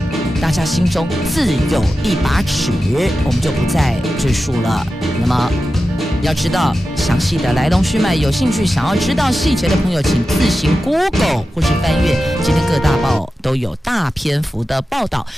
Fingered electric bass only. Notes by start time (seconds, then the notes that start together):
0.13 muted fingered electric bass stroke
0.24 C2
0.49 G1
0.73 G1
1.09 F1
1.34 G1
1.58 D2
1.83 G1
2.07 muted fingered electric bass stroke
2.20 C2
2.45 G1
2.69 G1
3.05 F1
3.30 G1
3.54 D2
3.79 G1
4.18 C2
4.42 G1
4.66 G1
5.02 F1
5.27 G1
5.50 D2
5.74 G1
6.12 C2
6.37 G1
6.62 G1
6.98 F1
7.22 G1
7.46 D2
7.72 G1
7.96 muted fingered electric bass stroke
8.08 C2
8.33 G1
8.57 G1
8.94 F1
9.17 G1
9.43 D2
9.67 G1
10.04 G1
10.29 G1
10.40 G1
10.65 G1
11.13 G1
11.62 G1
12.00 D2
12.24 F1
12.48 G1
12.84 D2
13.09 G2